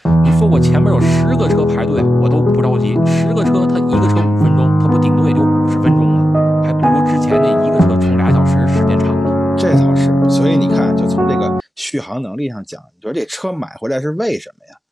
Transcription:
\new Staff \with { instrumentName = "Grand piano" } { \clef bass \time 4/4 \key e \major \tempo 4 = 62 e,8 b,8 e8 gis8 b,8 gis8 e8 b8 | gis,8 dis8 b8 dis'8 dis8 dis''8 <b gis''>8 <gis' e''>8 | fis,8 cis8 a8 cis'8 cis8 cis'8 a8 fis'8 | }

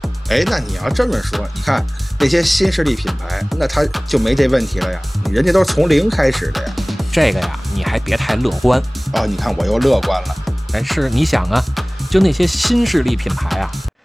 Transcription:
<<
  \new Staff \with { instrumentName = "Analog synth bass" } { \clef bass \time 4/4 \key des \lydian \tempo 4 = 138 r8 aes,,16 aes,,16 r8 aes,,16 aes,,16 r8 aes,,16 aes,,16 r8 aes,,16 aes,16 | r8 aes,,16 aes,,16 r8 aes,,16 aes,,16 r8 aes,,16 aes,,16 r8 aes,,16 aes,16 | r8 aes,,16 aes,,16 r8 aes,,16 aes,,16 r8 aes,,16 aes,,16 r8 aes,,16 aes,16 | r8 aes,,16 aes,,16 r8 aes,,16 aes,,16 r8 aes,,16 aes,,16 r8 aes,,16 aes,16 |
r8 des,16 des,16 r8 des,16 des,16 r8 des,16 des,16 r8 des,16 aes,,16 | r8 des,16 des,16 r8 des,16 des,16 r8 des,16 des,16 r8 des,16 aes,,16 | r8 des,16 des,16 r8 des,16 des,16 r8 des,16 des,16 r8 des,16 aes,,16 | r8 des,16 des,16 r8 des,16 des,16 r8 des,16 des,16 r8 des,16 aes,,16 | }
  \new DrumStaff \with { instrumentName = "Drums" } \drummode { \time 4/4 <hh bd>16 hh16 hho16 hh16 <hc hh bd>16 hho16 hho16 hh16 <hh bd>16 hh16 hho16 hh16 <hc hh bd>16 hh16 hho16 hh16 | <hh bd>16 hh16 hho16 hh16 <hc hh bd>16 hho16 <hho bd>16 hh16 <hh bd>16 hh16 <hc hho>16 hh16 <hc hh bd>16 hh16 hho16 hh16 | <hh bd>16 hh16 hho16 hh16 <hc hh bd>16 hho16 hho16 hh16 <hh bd>16 hh16 hho16 hh16 <hc hh bd>16 hh16 hho16 hh16 | <hh bd>16 hh16 hho16 hh16 <hc hh bd>16 hho16 <hho bd>16 hh16 <hh bd>16 hh16 <hc hho>16 hh16 <hc hh bd>16 <hh sn>16 <hho sn>16 <hh sn>16 |
<cymc hh bd>16 hh16 hho16 hh16 <hc hh bd>16 hho16 hho16 hh16 <hh bd>16 hh16 hho16 hh16 <hc hh bd>16 hh16 hho16 hh16 | <hh bd>16 hh16 hho16 hh16 <hc hh bd>16 hho16 <hho bd>16 hh16 <hh bd>16 hh16 <hc hho>16 hh16 <hc hh bd>16 hh16 hho16 hh16 | <hh bd>16 hh16 hho16 hh16 <hc hh bd>16 hho16 hho16 hh16 <hh bd>16 hh16 hho16 hh16 <hc hh bd>16 hh16 hho16 hh16 | <hh bd>16 hh16 hho16 hh16 <hc hh bd>16 hho16 <hho bd>16 hh16 <hh bd>16 hh16 <hc hho>16 hh16 <hc hh bd>16 hh16 hho16 hh16 | }
>>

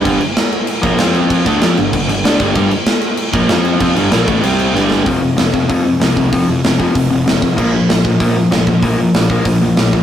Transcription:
<<
  \new Staff \with { instrumentName = "Distorted electric guitar" } { \clef bass \time 4/4 \key g \dorian \tempo 4 = 191 <g, d g>8 r2 <bes, f bes>8 <f c' f'>4~ | <f c' f'>8 <d a d'>8 <f c' f'>8 <g, d>8 <g, d>8 <g, d>8 <d a d'>8 <g, d g>8 | <g, d g>8 r2 <bes, f bes>8 <f c' f'>4 | <f c' f'>8 <g, d g>8 <bes, f bes>8 <a, e a>8 <c g c'>4 <g, d g>4 |
\key f \mixolydian r1 | r1 | r1 | r1 | }
  \new Staff \with { instrumentName = "Overdriven electric guitar" } { \clef bass \time 4/4 \key g \dorian <g, d g>8 r2 <bes, f bes>8 <f c' f'>4~ | <f c' f'>8 <d a d'>8 <f c' f'>8 <g, d>8 <g, d>8 <g, d>8 <d a d'>8 <g, d g>8 | <g, d g>8 r2 <bes, f bes>8 <f c' f'>4 | <f c' f'>8 <g, d g>8 <bes, f bes>8 <a, e a>8 <c g c'>4 <g, d g>4 |
\key f \mixolydian r1 | r1 | r1 | r1 | }
  \new Staff \with { instrumentName = "Overdriven electric guitar" } { \clef bass \time 4/4 \key g \dorian <g, d g>8 r2 <bes, f bes>8 <f c' f'>4~ | <f c' f'>8 <d a d'>8 <f c' f'>8 <g, d>8 <g, d>8 <g, d>8 <d a d'>8 <g, d g>8 | <g, d g>8 r2 <bes, f bes>8 <f c' f'>4 | <f c' f'>8 <g, d g>8 <bes, f bes>8 <a, e a>8 <c g c'>4 <g, d g>4 |
\key f \mixolydian <f, c f>8 <f, c>8 <f, c>8 <f, c>8 <f, c f>8 <f, c>8 <f, c>8 <f, c>8 | <f, c f>8 <f, c>8 <f, c>8 <f, c f>8 <f, c>8 <f, c>8 <f, c>8 <f, c>8 | <bes, f bes>8 <bes, f>8 <bes, f>8 <bes, f>8 <bes, f bes>8 <bes, f>8 <bes, f>8 <bes, f>8 | <bes, f bes>8 <bes, f>8 <bes, f>8 <bes, f bes>8 <bes, f>8 <bes, f>8 <bes, f>8 <bes, f>8 | }
  \new Staff \with { instrumentName = "Picked electric bass" } { \clef bass \time 4/4 \key g \dorian g,,8 r2 bes,,8 f,4~ | f,8 d,8 f,8 g,,8 g,,8 g,,8 d,8 g,,8 | g,,8 r2 bes,,8 f,4 | f,8 g,,8 bes,,8 a,,8 c,4 g,,4 |
\key f \mixolydian f,,4 f,,8 f,8 f,4 c,8 c,8 | f,,8 f,8 f,,4 f,,8 f,,8 f,,8 f,,8 | bes,,4 bes,,8 bes,8 bes,4 f,,8 f,,8 | bes,,8 bes,8 bes,,4 bes,,8 bes,,8 bes,,8 bes,,8 | }
  \new DrumStaff \with { instrumentName = "Drums" } \drummode { \time 4/4 <cymc bd>8 cymc8 <cymc sn>8 cymc8 cymc8 <cymc bd>8 <cymc sn>8 cymc8 | <cymc bd>8 <cymc bd>8 <cymc sn>8 cymc8 <cymc bd>8 cymc8 <cymc sn>8 <cymc bd>8 | <cymc bd>8 cymc8 <cymc sn>8 cymc8 cymc8 <cymc bd>8 <cymc sn>8 cymc8 | <cymc bd>8 cymc8 <cymc sn>8 <cymc bd>8 cymc8 cymc8 sn8 sn8 |
<hho bd>4 <hho sn>8 bd8 <hho bd>4 <hho sn>8 bd8 | <hho bd>4 <hho sn>8 bd8 <hho bd>4 <hho sn>8 bd8 | <cymc bd>4 <hho sn>8 bd8 <hho bd>4 <hho sn>8 bd8 | <hho bd>4 <hho sn>8 bd8 <hho bd>4 <hho sn>8 bd8 | }
>>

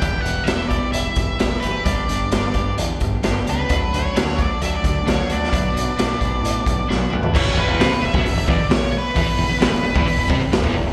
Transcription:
<<
  \new Staff \with { instrumentName = "Lead electric guitar" } { \time 4/4 \key e \dorian \tempo 4 = 132 g''8 fis''8 e''8 d''8 e''4. b'8 | d''2 r4. b'8~ | b'8 cis''4 d''8 e''16 d''16 d''8 cis''8 d''8~ | d''2. r4 |
cis''8 b'4 e''4 d''8 cis''8 b'8~ | b'2~ b'8 r4. | }
  \new Staff \with { instrumentName = "Clean electric guitar" } { \clef bass \time 4/4 \key e \dorian <e, b, e g e' g'>8 <e g e' g'>8 <e, b, e g e' g'>8 <e g e' g'>4. <e g e' g'>8 <e g e' g'>8 | <g, d g b d' g'>8 <g b d' g'>8 <g, d g b d' g'>8 <g b d' g'>4. <g b d' g'>8 <g b d' g'>8 | <d fis a d' fis'>8 <a d' fis'>8 <d fis a d' fis'>8 <a d' fis'>4. <fis a d' fis'>8 <a d' fis'>8 | <b, fis b d' fis'>8 <b d' fis'>8 <b, fis b d' fis'>8 <b d' fis'>4. <fis b d' fis'>8 <b d' fis'>8 |
<e, b, e>8 <e, b,>8 <e, b,>8 <e, b,>8 <e, b,>8 <e, b,>8 <e, b,>8 <e, b,>8 | <e, b,>8 <e, b,>8 <e, b,>8 <e, b,>8 <e, b,>8 <e, b,>8 <e, b,>8 <e, b,>8 | }
  \new Staff \with { instrumentName = "Distorted electric guitar" } { \clef bass \time 4/4 \key e \dorian r1 | r1 | r1 | r1 |
<e, e>16 e,16 e,16 e,16 <c c'>16 r16 e,16 <fis, fis>16 e,16 e,16 <e, e>16 r4 r16 | <e, e>16 r16 e,16 r16 <a, a>16 e,16 e,16 <e, e>16 r16 e,16 <c c'>16 r8 <e, e>16 e,16 e,16 | }
  \new Staff \with { instrumentName = "Overdriven electric guitar" } { \clef bass \time 4/4 \key e \dorian r1 | r1 | r1 | r1 |
<e, e>16 e,16 e,16 e,16 <c c'>16 r16 e,16 <fis, fis>16 e,16 e,16 <e, e>16 r4 r16 | <e, e>16 r16 e,16 r16 <a, a>16 e,16 e,16 <e, e>16 r16 e,16 <c c'>16 r8 <e, e>16 e,16 e,16 | }
  \new Staff \with { instrumentName = "Fingered electric bass" } { \clef bass \time 4/4 \key e \dorian e,,8 e,,8 e,,4 e,,8 e,,8 e,,8 fis,,8 | g,,8 g,,8 g,,8 g,,8 e,8 g,,8 g,,8 cis,8 | d,8 d,8 d,4 d,8 d,8 d,8 d,8 | b,,8 b,,8 b,,8 b,,8 a,8 b,,8 b,,8 d,8 |
e,,16 e,,16 e,,16 e,,16 c,16 r16 e,,16 fis,,16 e,,16 e,,16 e,,16 r4 r16 | e,,16 r16 e,,16 r16 a,,16 e,,16 e,,16 e,,16 r16 e,,16 c,16 r8 e,,16 e,,16 e,,16 | }
  \new DrumStaff \with { instrumentName = "Drums" } \drummode { \time 4/4 <hh bd>8 hh8 <hh sn>8 <hh bd>8 hh8 <hh bd>8 <hh sn>8 hh8 | <hh bd>8 hh8 <hh sn>8 <hh bd>8 hh8 <hh bd>8 <hh sn>8 hh8 | <hh bd>8 hh8 <hh sn>8 <hh bd>8 hh8 <hh bd>8 <hh sn>8 hh16 sn16 | <hh bd>8 hh8 <hh sn>8 <hh bd>8 hh8 <hh bd>8 sn8 toml16 tomfh16 |
<cymc bd>4 <hho sn>8. bd16 hho8 bd8 <hho sn>4 | <hho bd>4 <hho sn>8. bd16 hho8 bd8 <hho sn>16 bd8. | }
>>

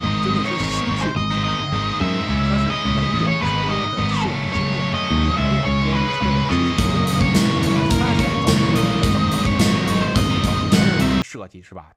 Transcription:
<<
  \new Staff \with { instrumentName = "Lead electric guitar" } { \time 4/4 \key gis \phrygian \tempo 4 = 107 dis''8. cis''4 bis'16 dis''8 dis''4 e''8~ | e''8. dis''4 cis''16 b'8 dis''4 r8 | cis''8. dis''8. e''8 cis''8 b'4 dis''8~ | dis''8. cis''4 b'16 ais'8 cis''4 dis''8~ |
dis''8. cis''4 bis'16 dis''4 fis''8 e''8 | }
  \new Staff \with { instrumentName = "Distorted electric guitar" } { \clef bass \time 4/4 \key gis \phrygian <gis, dis gis bis dis'>8. <gis bis dis'>16 <gis, dis gis bis dis'>16 <gis bis dis'>16 <dis gis bis dis'>8. <gis bis dis'>16 <dis gis bis dis'>8 <gis, dis gis bis dis'>8 <dis gis bis dis'>8 | <cis gis cis' e'>8. <gis cis' e'>16 <cis gis cis' e'>16 <gis cis' e'>16 <cis gis cis' e'>8 <gis, dis gis b dis'>16 <gis b dis'>16 <dis gis b dis'>8 <gis, dis gis b dis'>8 <fis, cis fis a cis'>8 | <fis, cis fis a cis'>8. <fis a cis'>16 <fis, cis fis a cis'>16 <fis a cis'>16 <cis e gis cis'>8. <e gis cis'>16 <cis e gis cis'>8 <cis e gis cis'>8 <cis e gis cis'>8 | <fis, cis fis ais cis'>8. <fis ais cis'>16 <fis, cis fis ais cis'>16 <fis ais cis'>16 <cis fis ais cis'>8. <fis ais cis'>16 <cis fis ais cis'>8 <fis, cis fis ais cis'>8 <cis fis ais cis'>8 |
<gis, dis gis bis dis'>8. <gis bis dis'>16 <gis, dis gis bis dis'>16 <gis bis dis'>16 <dis gis bis dis'>8. <gis bis dis'>16 <dis gis bis dis'>8 <gis, dis gis bis dis'>8 <dis gis bis dis'>8 | }
  \new Staff \with { instrumentName = "Overdriven electric guitar" } { \clef bass \time 4/4 \key gis \phrygian r1 | r1 | r1 | fis,8 cis8 e8 e'8 ais8 cis8 e8 ais8 |
gis,8 dis8 fis8 dis'8 bis8 dis8 fis8 bis8 | }
  \new Staff \with { instrumentName = "Picked electric bass" } { \clef bass \time 4/4 \key gis \phrygian gis,,4 gis,,8 gis,,8 gis,,4 gis,,8 fis,8 | cis,4 cis,8 a,,8 gis,,4 gis,,8 fis,,8 | fis,,4 dis,8 cis,8 cis,4 cis,8 eis,8 | fis,,4 fis,,8 fis,,8 fis,,4 fis,,8 ais,,8 |
gis,,4 gis,,8 gis,,8 gis,,4 gis,,8 bis,,8 | }
  \new DrumStaff \with { instrumentName = "Drums" } \drummode { \time 4/4 r4 r4 r4 r4 | r4 r4 r4 r4 | r4 r4 r4 r4 | <hh bd>8 hh16 bd16 <hh sn>8 hh8 <hh bd>8 <hh bd>8 <hh sn>8 hh8 |
<hh bd>8 hh16 bd16 <hh sn>8 hh8 <hh bd>8 <hh bd>8 <hh sn>8 hh8 | }
>>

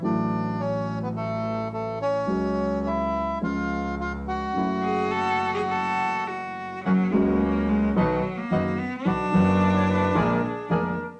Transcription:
<<
  \new Staff \with { instrumentName = "Flute" } { \time 4/4 \key fis \minor \tempo 4 = 106 r1 | r1 | r1 | \key fis \major r1 |
r4 d''16 cis''16 b'8 ais'8 gis'8 ais'8. r16 | }
  \new Staff \with { instrumentName = "Bandoneon" } { \time 4/4 \key fis \minor r1 | r1 | r1 | \key fis \major <ais cis' fis'>8 <ais cis' fis'>4. <b dis' fis'>8 r8 <b dis' fis'>8 r8 |
<b d' fis'>8 <b d' fis'>4. <ais d' gis'>8 r8 <ais d' gis'>8 r8 | }
  \new Staff \with { instrumentName = "Bandoneon" } { \time 4/4 \key fis \minor d'4 cis'8. b16 a4 a8 cis'8~ | cis'4 e'4 eis'4 eis'8 fis'8~ | fis'2. r4 | \key fis \major r1 |
r1 | }
  \new Staff \with { instrumentName = "Cello" } { \time 4/4 \key fis \minor r1 | r1 | r8 gis'8 a'8. gis'16 a'4 fis'4 | \key fis \major fis8 gis8 ais8 gis8 fis8. ais8. b8 |
d'2.~ d'8 r8 | }
  \new Staff \with { instrumentName = "Grand piano" } { \clef bass \time 4/4 \key fis \minor <a,, a, e fis a e'>1 | <cis, cis fis gis fis'>2 <cis, cis eis gis eis'>2 | <fis, cis fis a e'>1 | \key fis \major <fis, cis fis ais fis'>8 <cis, cis fis ais fis'>4. <b,, b, dis fis b fis'>8 r8 <fis,, fis, dis fis b fis'>8 r8 |
<b,, b, d fis b fis'>8 <fis,, fis, d fis b fis'>4. <ais,, ais, d gis ais eis'>8 r8 <eis,, eis, d gis ais eis'>8 r8 | }
  \new Staff \with { instrumentName = "Double bass" } { \clef bass \time 4/4 \key fis \minor a,,1 | cis,2 cis,2 | fis,,1 | \key fis \major fis,,8 cis,4. b,,8 r8 fis,,8 r8 |
b,,8 fis,,4. ais,,8 r8 eis,,8 r8 | }
>>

